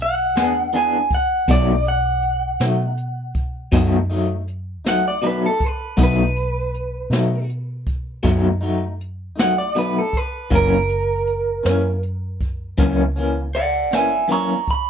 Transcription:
Already playing: B1
0.02 F#5
0.36 E2 B3 D4 G#4, snare, closed hi-hat
0.73 E3 B3 D4 G#4 G#5, closed hi-hat
1.11 F#5, kick, closed hi-hat
1.48 B1 B2 F#3 A3 D#4 D5, kick, closed hi-hat
1.85 F#5, closed hi-hat
2.22 closed hi-hat
2.60 B2 F#3 A3 D#4, snare, closed hi-hat
2.97 closed hi-hat
3.34 kick, closed hi-hat
3.72 F#2 B2 F#3 A3 D#4, kick, closed hi-hat
4.10 F#3 A3 D#4, closed hi-hat
4.48 closed hi-hat
4.85 B1 F#3 A3 D#4 F#5, snare, closed hi-hat
5.08 D5
5.22 B2 F#3 A3 D#4, closed hi-hat
5.27 B4
5.46 A4
5.60 kick, closed hi-hat
5.66 B4
5.97 B1 B2 F#3 A3 D#4, kick, closed hi-hat
6.03 B4
6.36 closed hi-hat
6.74 closed hi-hat
7.10 B2 F#3 A3 D#4, snare, closed hi-hat
7.49 closed hi-hat
7.87 kick, closed hi-hat
8.23 F#2 B2 F#3 A3 D#4, kick, closed hi-hat
8.61 F#3 A3 D#4, closed hi-hat
9.01 closed hi-hat
9.36 B1 F#3 A3 D#4, snare, closed hi-hat
9.40 F#5
9.58 D5
9.75 B2 F#3 A3 D#4 B4, closed hi-hat
9.98 A4
10.13 B4, kick, closed hi-hat
10.50 F#1 F#2 E3 A#3 C#4, kick, closed hi-hat
10.55 A#4
10.89 closed hi-hat
11.27 closed hi-hat
11.63 F#2 E3 A#3 C#4, snare, closed hi-hat
12.03 closed hi-hat
12.41 kick, closed hi-hat
12.78 C#2 F#2 E3 A#3 C#4, kick, closed hi-hat
13.16 E3 A#3 C#4, closed hi-hat
13.54 D5 F#5, closed hi-hat
13.91 F#1 E3 A#3 C#4 E5, snare, closed hi-hat
13.95 G#5
14.28 F#2 E3 A#3 C#4 A#5, closed hi-hat
14.32 C#6
14.67 B5, kick, closed hi-hat

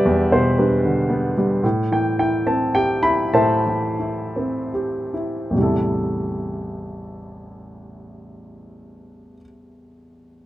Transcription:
Already playing: E2 B2 D3 G3 B3 G4 B4 D5 E5 G5
0.05 E2
0.32 B2 C5
0.58 G3 D4 G4 B4
0.85 D3
1.10 B3
1.38 G3
1.64 A2
1.92 E3 G5
2.19 E4 G5
2.47 C4 A5
2.75 G4 G5
3.03 E4 B5
3.33 A2 C5 E5 A5
3.66 E3
4.00 E4
4.36 C4
4.74 G4
5.14 E4
5.50 A1 E2
5.55 C3 G3
5.60 E4 A4

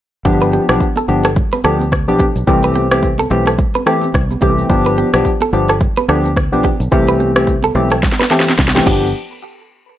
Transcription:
0.25 G1 F3 B3 D4 G4, kick, low conga, shaker
0.41 B4, shaker
0.53 G4, high conga, shaker
0.69 B1 F3 B3 D4 G4, cross-stick, shaker
0.80 kick, shaker
0.96 A4, high conga, shaker
1.08 G1 F3 B3 D4 G4, low conga, shaker
1.25 A4, cross-stick, shaker
1.36 kick, low conga, shaker
1.53 B4, high conga, shaker
1.64 D2 F3 B3 D4 G4 A4, cross-stick, shaker
1.79 high conga, shaker
1.92 kick, cross-stick, shaker
2.08 B1 F3 B3 D4 G4, high conga, shaker
2.19 G4, kick, high conga, shaker
2.36 B1, shaker
2.47 C2 E3 A3 C4 G4, kick, low conga, shaker
2.64 B4, shaker
2.75 G4, high conga, shaker
2.91 E3 A3 C4 G4, cross-stick, shaker
3.03 kick, shaker
3.18 A4, high conga, shaker
3.30 B1 E3 A3 C4 G4, low conga, shaker
3.47 A4, cross-stick, shaker
3.58 kick, low conga, shaker
3.75 B4, high conga, shaker
3.86 E3 A3 C4 G4 A4, cross-stick, shaker
4.02 high conga, shaker
4.14 C2, kick, cross-stick, shaker
4.30 high conga, shaker
4.41 C2 E3 A3 C4 G4, kick, high conga, shaker
4.58 shaker
4.69 G1 F3 B3 D4 G4, kick, low conga, shaker
4.86 B4, shaker
4.97 G4, high conga, shaker
5.13 B1 F3 B3 D4 G4, cross-stick, shaker
5.25 kick, shaker
5.41 A4, high conga, shaker
5.53 G1 F3 B3 D4 G4, low conga, shaker
5.69 A4, cross-stick, shaker
5.80 kick, low conga, shaker
5.97 B4, high conga, shaker
6.08 D2 F3 B3 D4 G4 A4, cross-stick, shaker
6.24 high conga, shaker
6.36 kick, cross-stick, shaker
6.52 B1 F3 B3 D4 G4, high conga, shaker
6.63 G4, kick, high conga, shaker
6.80 B1, shaker
6.91 C2 E3 A3 C4 G4, kick, low conga, shaker
7.08 B4, shaker
7.20 G4, high conga, shaker
7.35 E3 A3 C4 G4, cross-stick, shaker
7.47 kick, shaker
7.63 A4, high conga, shaker
7.75 B1 E3 A3 C4 G4, high conga, low conga, shaker
7.92 A4, cross-stick, shaker
8.03 kick, snare, low conga, shaker
8.12 snare
8.20 B4, snare, high conga, shaker
8.30 E3 A3 C4 G4 A4, snare, shaker
8.40 snare
8.46 snare, high conga, shaker
8.58 C2, kick, snare, shaker
8.68 snare
8.74 E3 A3 C4 G4, snare, high conga, shaker
8.86 G1 F3 B3 D4 G4, kick, crash, high conga

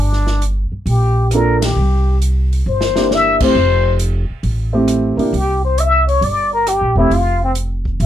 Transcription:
Already playing: G1
0.00 D4
0.13 snare
0.27 snare
0.42 closed hi-hat
0.72 muted upright bass stroke
0.86 A#1 G4, open hi-hat
1.31 A#3 D4 F4 A#4, cross-stick, closed hi-hat
1.36 A4
1.62 G4, snare, ride
1.76 C2
2.22 closed hi-hat
2.53 open hi-hat
2.66 G1 C5
2.81 snare
2.96 A#3 D4 E4 G4, snare
3.11 E5, snare
3.40 A3 C4 E4 G4 C5, kick, crash
3.55 F1
3.99 closed hi-hat
4.30 muted upright bass stroke
4.43 A1, open hi-hat
4.73 A3 C4 E4 G4
4.88 cross-stick, closed hi-hat
5.17 C#2 A#3 D4 E4 G4, open hi-hat
5.33 C2, open hi-hat
5.37 G4
5.65 C5
5.78 E5, closed hi-hat
6.08 C#5, open hi-hat
6.21 G1 D5, open hi-hat
6.53 A#4
6.67 G4, cross-stick, closed hi-hat
6.81 A#1
6.96 E1 A3 C4 E4 G4
7.10 F1 F4, open hi-hat
7.44 C4
7.55 closed hi-hat
7.85 kick
8.00 A1 E5, open hi-hat

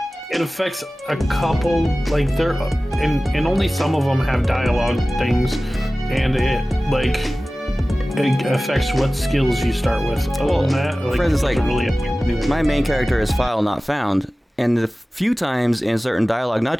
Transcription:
0.13 F#5, closed hi-hat
0.34 snare, clap, closed hi-hat
0.56 D5, closed hi-hat
0.99 C#5, closed hi-hat
1.10 cross-stick
1.15 F#3 G#3
1.21 F#1 C#3 F#3 G#4 G#5, kick, closed hi-hat, crash, impact
1.26 F#4
1.42 B4, closed hi-hat
1.53 F#1 F#5, kick
1.64 G#5, closed hi-hat
1.75 F#2
1.85 F#1 F#5, kick
2.07 snare, clap, closed hi-hat
2.29 F#1 E5, closed hi-hat
2.50 F#5
2.72 F#1, kick, closed hi-hat
2.93 F#1 G#5, kick, closed hi-hat
3.15 C#5
3.26 F#1 F#5, kick, closed hi-hat
3.37 G#5
3.47 cross-stick
3.58 F#2 F#5, kick, closed hi-hat
3.79 snare, clap, closed hi-hat
3.87 closed hi-hat
3.94 closed hi-hat
4.01 D5, closed hi-hat
4.23 F#1
4.34 F#2, kick
4.44 C#5, kick, closed hi-hat
4.55 cross-stick
4.60 F#3 A3
4.66 D1 D3 A3 D4 F#4 G#5, kick, closed hi-hat
4.72 F#4
4.87 A2 B4, closed hi-hat
4.98 C#1 F#5, kick
5.09 G#5, closed hi-hat
5.20 A2
5.30 C#1 F#5, kick
5.52 snare, clap, closed hi-hat
5.74 D1 E5, closed hi-hat
5.95 F#5
6.17 D1, kick, closed hi-hat
6.39 D1 G#5, kick, closed hi-hat
6.60 A4
6.71 D1 F#5, kick, closed hi-hat
6.82 G#5
7.03 C#1 F#5, kick, closed hi-hat
7.24 snare, clap, closed hi-hat
7.36 D2
7.46 D5, closed hi-hat
7.68 D1
7.79 F#1, kick
7.87 F#3 A3 D4 C#5, kick, closed hi-hat
7.93 F#4
8.00 cross-stick
8.05 F#3 G#3
8.11 C#3 F#3 G#4 G#5, closed hi-hat
8.17 F#4
8.33 B4, closed hi-hat
8.43 F#5
8.54 G#5, closed hi-hat
8.76 F#1 F#5, kick
8.97 snare, clap, closed hi-hat
9.19 F#1 E5, closed hi-hat
9.41 F#5
9.62 F#1, kick, closed hi-hat
9.84 F#1 G#5, kick, closed hi-hat
10.05 C#5
10.16 F#1 F#5, kick, closed hi-hat
10.27 G#5
10.38 cross-stick
10.49 F#2 F#5, kick, closed hi-hat
10.70 snare, clap, closed hi-hat
10.77 closed hi-hat
10.85 closed hi-hat
10.92 D5, closed hi-hat
11.13 F#1
11.24 F#2, kick
11.35 F#1 C#5, kick, closed hi-hat
11.46 cross-stick
11.51 F#3 A3
11.56 D1 D3 A3 D4 F#4 G#5, kick, closed hi-hat
11.62 F#4
11.78 A2 B4, closed hi-hat
11.89 C#1 F#5, kick
12.00 G#5, closed hi-hat
12.11 A2
12.21 C#1 F#5, kick
12.42 snare, clap, closed hi-hat
12.64 D1 E5, closed hi-hat
12.85 F#5
13.08 D1, kick, closed hi-hat
13.29 D1 G#5, kick, closed hi-hat

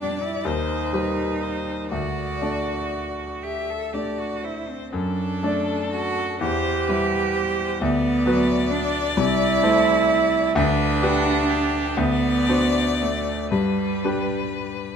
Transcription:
Already playing: F2 G3 G4 D5
0.00 D4
0.22 E4
0.45 D#2 D#4 C5
0.93 G3 G4 B4 C5
1.43 C5
1.91 D2 F#4 D5
2.41 A3 D4 D5
3.43 G4 E5
3.70 A4
3.93 A3 D4 G4 D5
4.19 F#4
4.44 E4 C5
4.70 C4
4.93 F#2 D4 A4
5.43 A3 D4 D5
5.91 F#4
6.41 E2 G4 C5
6.89 G3 E4 B4 C5
7.36 C5
7.81 D2 B3 D5
8.26 F#3 F#4 B4
8.72 D4
9.17 C2 E4
9.63 A3 E4 C5
10.55 D2 D4 B4
11.02 D4 F#4 G4 B4
11.50 G4
11.97 D2 B3 D5
12.48 D4 F#4 C5
13.01 A3
13.52 G2 G3 B4
14.04 D4 G4 B4

